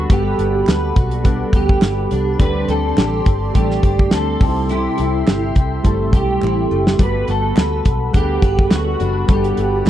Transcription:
Already playing: synth keys G3 A#3 B3 F#4 G4 A4 F#5, steel-string acoustic guitar G3 D4 F#4 B4, clean electric guitar F#4, analog synth pad A4 F#5 B5
0.09 fingered electric bass G1, synth keys G3 B3 F#4 A4, steel-string acoustic guitar G3 B4, clean electric guitar G4, kick, closed hi-hat
0.37 fingered electric bass G1, synth keys G3 B3 A4 F#5, closed hi-hat
0.67 fingered electric bass D2, steel-string acoustic guitar B4, snare, clap, closed hi-hat
0.96 fingered electric bass B1, steel-string acoustic guitar F#4, kick, closed hi-hat
1.11 closed hi-hat
1.24 synth keys G3 B3 A4 F#5, steel-string acoustic guitar D4, kick, closed hi-hat
1.53 fingered electric bass D2, clean electric guitar G4, steel-string acoustic guitar B4, kick, closed hi-hat
1.69 kick
1.82 fingered electric bass G1, snare, clap, closed hi-hat
2.11 fingered electric bass C2, steel-string acoustic guitar D4, closed hi-hat
2.38 fingered electric bass D2, steel-string acoustic guitar D3 G4, synth keys G3 C4 D4 A4, analog synth pad G4 D5 C6, kick, closed hi-hat
2.42 clean electric guitar B4
2.67 fingered electric bass D2, synth keys G3 C4 D4 A4, steel-string acoustic guitar C4, clean electric guitar A4, closed hi-hat
2.97 fingered electric bass A1, steel-string acoustic guitar G4, snare, clap, closed hi-hat
3.26 fingered electric bass G1, steel-string acoustic guitar C4, kick, closed hi-hat
3.53 fingered electric bass A1, synth keys G3 C4 D4 A4, steel-string acoustic guitar A3, clean electric guitar G4, kick, closed hi-hat
3.70 snare
3.83 fingered electric bass G1, steel-string acoustic guitar G4, kick, closed hi-hat
3.99 kick
4.11 fingered electric bass D2, steel-string acoustic guitar C4, clean electric guitar A4, snare, clap, closed hi-hat
4.39 fingered electric bass C2, steel-string acoustic guitar C3, synth keys G3 C4 D#4 A4, analog synth pad A4 E5, kick, open hi-hat
4.47 synth keys E4
4.69 steel-string acoustic guitar C3 G4, clean electric guitar E4, closed hi-hat
4.97 fingered electric bass C2, synth keys G3 C4 E4 A4, steel-string acoustic guitar E4, closed hi-hat
5.27 fingered electric bass G1, steel-string acoustic guitar G4, snare, clap, closed hi-hat
5.55 fingered electric bass C2, steel-string acoustic guitar E4, kick, closed hi-hat
5.83 fingered electric bass G1, synth keys G3 C4 E4 A4, steel-string acoustic guitar A3, kick, closed hi-hat
6.13 fingered electric bass B1, steel-string acoustic guitar G4, clean electric guitar G4, kick, closed hi-hat
6.42 fingered electric bass A1, steel-string acoustic guitar E4, clap
6.71 fingered electric bass F#1, steel-string acoustic guitar A3
6.87 snare
6.97 fingered electric bass G1, synth keys G3 B3 F#4 A4, steel-string acoustic guitar G3 B4, analog synth pad F#5 B5, kick, closed hi-hat
7.03 clean electric guitar B4
7.27 fingered electric bass G1, synth keys G3 B3 F#4 A4, steel-string acoustic guitar F#4, closed hi-hat
7.31 clean electric guitar A4
7.56 fingered electric bass D2, steel-string acoustic guitar B4, snare, clap, closed hi-hat
7.85 fingered electric bass B1, kick, closed hi-hat
8.11 fingered electric bass D2, synth keys G3 B3 G#4 F#5, steel-string acoustic guitar D4, kick, closed hi-hat
8.16 clean electric guitar G4
8.20 synth keys A4
8.42 fingered electric bass G1, steel-string acoustic guitar B4, kick, closed hi-hat
8.59 kick
8.71 fingered electric bass D2, steel-string acoustic guitar F#4, clean electric guitar F#4, snare, clap, closed hi-hat
9.00 fingered electric bass F#1, steel-string acoustic guitar D4, closed hi-hat
9.26 fingered electric bass G1, synth keys G3 B3 F#4 A4, steel-string acoustic guitar G3 B4, kick, closed hi-hat
9.32 clean electric guitar G4
9.44 closed hi-hat
9.54 fingered electric bass G1, synth keys G3 B3 A4 F#5, closed hi-hat
9.85 fingered electric bass D2, steel-string acoustic guitar B4

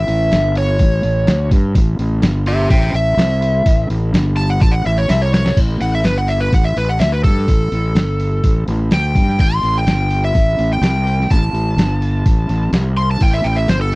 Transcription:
Already playing: electric slide guitar E5
0.08 fingered electric bass A1, open hi-hat
0.32 fingered electric bass G1, snare, open hi-hat
0.55 electric slide guitar C#5, open hi-hat
0.79 fingered electric bass A1, kick, open hi-hat
1.03 fingered electric bass A1, open hi-hat
1.27 fingered electric bass D2, snare, open hi-hat
1.51 fingered electric bass G2, kick, open hi-hat
1.75 fingered electric bass A1, kick, open hi-hat
1.99 fingered electric bass A1, open hi-hat
2.22 fingered electric bass G1, snare, open hi-hat
2.46 electric slide guitar G4 E5, open hi-hat
2.70 fingered electric bass A1, electric slide guitar E5 G5, kick, open hi-hat
2.93 fingered electric bass A1, electric slide guitar E5, open hi-hat
3.17 fingered electric bass C2, snare, open hi-hat
3.42 open hi-hat
3.66 fingered electric bass A1, kick, open hi-hat
3.90 fingered electric bass A1, open hi-hat
4.14 fingered electric bass G1, snare, open hi-hat
4.37 electric slide guitar A5, open hi-hat
4.50 electric slide guitar F#5
4.61 fingered electric bass A1, electric slide guitar A5, kick, open hi-hat
4.72 electric slide guitar F#5
4.85 fingered electric bass A1, electric slide guitar E5, open hi-hat
4.98 electric slide guitar C#5
5.09 fingered electric bass C2, electric slide guitar E5, snare, open hi-hat
5.22 electric slide guitar C#5
5.33 electric slide guitar C#5, snare, open hi-hat
5.46 snare
5.57 fingered electric bass A1, kick, open hi-hat, crash
5.81 fingered electric bass A1, electric slide guitar F#5, open hi-hat
5.95 electric slide guitar E5
6.04 fingered electric bass G1, electric slide guitar B4, snare, open hi-hat
6.18 electric slide guitar F#5
6.28 electric slide guitar E5, open hi-hat
6.40 electric slide guitar B4
6.53 fingered electric bass A1, electric slide guitar F#5, kick, open hi-hat
6.64 electric slide guitar E5
6.76 fingered electric bass A1, electric slide guitar B4, open hi-hat
6.89 electric slide guitar F#5
7.00 fingered electric bass D2, electric slide guitar E5, snare, open hi-hat
7.12 electric slide guitar B4
7.24 fingered electric bass G2, electric slide guitar A4, kick, open hi-hat
7.37 snare
7.48 fingered electric bass A1, kick, open hi-hat
7.72 fingered electric bass A1, open hi-hat
7.95 fingered electric bass G1, snare, open hi-hat
8.20 open hi-hat
8.44 fingered electric bass A1, kick, open hi-hat
8.68 fingered electric bass A1, open hi-hat
8.91 fingered electric bass D2, electric slide guitar G5, snare, open hi-hat
9.15 fingered electric bass G2, kick, open hi-hat
9.28 snare
9.39 fingered electric bass A1, electric slide guitar G5, kick, crash
9.54 electric slide guitar C6
9.63 fingered electric bass A1, open hi-hat
9.78 electric slide guitar G5
9.87 fingered electric bass G1, snare, open hi-hat
10.11 open hi-hat
10.25 electric slide guitar E5
10.35 fingered electric bass A1, kick, open hi-hat
10.59 fingered electric bass A1, open hi-hat
10.73 electric slide guitar G5
10.81 fingered electric bass C2, snare, open hi-hat
11.07 open hi-hat
11.20 snare
11.31 fingered electric bass A1, electric slide guitar A5, kick, open hi-hat
11.53 fingered electric bass A1, open hi-hat
11.77 fingered electric bass G1, snare, open hi-hat
12.02 open hi-hat
12.26 fingered electric bass A1, kick, open hi-hat
12.49 fingered electric bass A1, open hi-hat
12.72 fingered electric bass C2, snare, open hi-hat
12.97 electric slide guitar C6, open hi-hat
13.11 electric slide guitar A5
13.20 fingered electric bass A1, electric slide guitar G5, kick, crash
13.34 electric slide guitar E5
13.44 fingered electric bass A1, electric slide guitar G5, open hi-hat
13.56 electric slide guitar E5
13.68 fingered electric bass G1, electric slide guitar C5, snare, open hi-hat
13.81 electric slide guitar A4

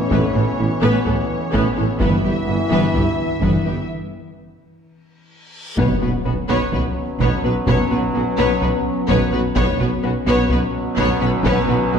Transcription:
Already playing: trombone section B2 E3, ambient pad E3 B3 C#4 B4, french horn section B3 C#4, violin section C#5
0.11 double bass section A1, tuba A1, cello section A2, synth arpeggio sound A3, viola section B3, violin section B4, taiko
0.35 double bass section A1, tuba A1, cello section A2, viola section B3, synth arpeggio sound C#4, violin section A4
0.58 double bass section A1, tuba A1, cello section A2, viola section B3, synth arpeggio sound E4, violin section E4
0.82 double bass section A1, tuba A1, cello section A2, synth arpeggio sound A3, viola section B3, violin section B4
1.05 double bass section A1, tuba A1, cello section A2, viola section B3, violin section A4, synth arpeggio sound A4, taiko low
1.53 double bass section A1, tuba A1, cello section A2, synth arpeggio sound A3, viola section B3, violin section B4, taiko
1.76 double bass section A1, tuba A1, cello section A2, viola section B3, synth arpeggio sound E4, violin section A4
2.00 double bass section G1, tuba G1, cello section G2, trombone section B2 E3, synth arpeggio sound E3, french horn section B3 E4, viola section B3, ambient pad E4, violin section B4 E5, taiko
2.23 double bass section G1, tuba G1, cello section G2, synth arpeggio sound G3, viola section B3, violin section G4
2.47 tuba G1, double bass section G1, cello section G2, synth arpeggio sound B3, viola section B3, violin section E4
2.70 double bass section G1, tuba G1, cello section G2, synth arpeggio sound E3, viola section B3, violin section B4
2.94 double bass section G1, tuba G1, cello section G2, viola section B3, synth arpeggio sound E4, violin section G4, taiko low
3.41 double bass section G1, tuba G1, cello section G2, synth arpeggio sound E3, viola section B3, violin section B4, taiko
3.65 double bass section G1, tuba G1, cello section G2, viola section B3, synth arpeggio sound B3, violin section G4
3.89 reverse cymbal
5.77 double bass section B1, tuba B1, trombone section B2 F#3, cello section B2, ambient pad F#3 B3 C#4 B4, viola section B3, french horn section B3 C#4, synth arpeggio sound B3, violin section B4 C#5, taiko, impact
6.01 double bass section B1, tuba B1, cello section B2, viola section B3, synth arpeggio sound F#4, violin section F#4 B4
6.25 double bass section B1, tuba B1, cello section B2, viola section B3, violin section C#4 F#4, synth arpeggio sound B4
6.49 double bass section B1, tuba B1, cello section B2, viola section B3, synth arpeggio sound B3, violin section B4 C#5
6.72 double bass section B1, tuba B1, cello section B2, viola section B3, violin section F#4 B4, synth arpeggio sound C#5, taiko low
7.20 double bass section B1, tuba B1, cello section B2, synth arpeggio sound B3, viola section B3, violin section B4 C#5, taiko
7.43 double bass section B1, tuba B1, cello section B2, viola section B3, violin section F#4 B4, synth arpeggio sound B4
7.67 double bass section B1, tuba B1, cello section B2, viola section B3, synth arpeggio sound B3, violin section B4 C#5, taiko
7.91 tuba B1, double bass section B1, cello section B2, viola section B3, violin section F#4 B4, synth arpeggio sound F#4
8.14 tuba B1, double bass section B1, cello section B2, viola section B3, violin section C#4 F#4, synth arpeggio sound B4
8.38 double bass section B1, tuba B1, cello section B2, viola section B3, synth arpeggio sound B3, violin section B4 C#5
8.61 tuba B1, double bass section B1, cello section B2, viola section B3, violin section F#4 B4, synth arpeggio sound C#5, taiko low
9.07 double bass section B1, tuba B1, cello section B2, viola section B3, synth arpeggio sound B3, violin section B4 C#5, taiko
9.32 tuba B1, double bass section B1, cello section B2, viola section B3, violin section F#4 B4, synth arpeggio sound B4
9.55 tuba B1, double bass section B1, trombone section B2 F#3, cello section B2, ambient pad F#3 B3 C#4 B4, viola section B3, french horn section B3 C#4, synth arpeggio sound B3, violin section B4 C#5, taiko
9.80 double bass section B1, tuba B1, cello section B2, viola section B3, violin section F#4 B4, synth arpeggio sound F#4
10.03 double bass section B1, tuba B1, cello section B2, viola section B3, violin section C#4 F#4, synth arpeggio sound B4
10.27 double bass section B1, tuba B1, cello section B2, viola section B3, synth arpeggio sound B3, violin section B4 C#5
10.50 double bass section B1, tuba B1, cello section B2, viola section B3, violin section F#4 B4, synth arpeggio sound C#5, taiko low
10.97 double bass section B1, tuba B1, cello section B2, viola section B3, synth arpeggio sound B3, violin section B4 C#5, taiko
11.21 tuba B1, double bass section B1, cello section B2, viola section B3, violin section F#4 B4, synth arpeggio sound B4
11.44 double bass section B1, tuba B1, cello section B2, viola section B3, synth arpeggio sound B3, violin section B4 C#5, taiko
11.68 double bass section B1, tuba B1, cello section B2, viola section B3, violin section F#4 B4, synth arpeggio sound F#4, taiko rim
11.92 double bass section B1, tuba B1, cello section B2, viola section B3, violin section C#4 F#4, synth arpeggio sound B4

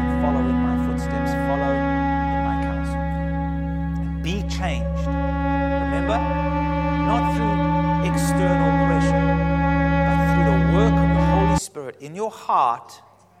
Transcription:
Already playing: synth drone C#2 E3, horsehead fiddle B3
0.98 horsehead fiddle C#4
4.04 synth drone C#2 E3, synth texture C#5
5.05 horsehead fiddle C#4
6.07 horsehead fiddle D4
8.11 horsehead fiddle C#4
9.13 horsehead fiddle C#4
11.17 horsehead fiddle D4

